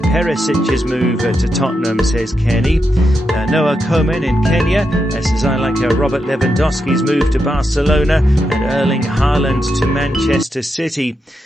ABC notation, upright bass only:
X:1
M:4/4
L:1/8
Q:"Swing 16ths" 1/4=92
K:F#m
V:1 name="Upright bass" clef=bass
z6 A,,, A,,, | E,,, C,, z3 A,,,2 A,,,- | A,,,3 z3 A,,, A,,, | E,,, C,, z2 A,,,3 C,, |]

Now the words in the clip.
Perisic's move uh, to Tottenham, says Kenny. Uh, Noah Komen in Kenya uh, says I like uh, Robert Lewandowski's move to Barcelona and Erling Haaland to Manchester City.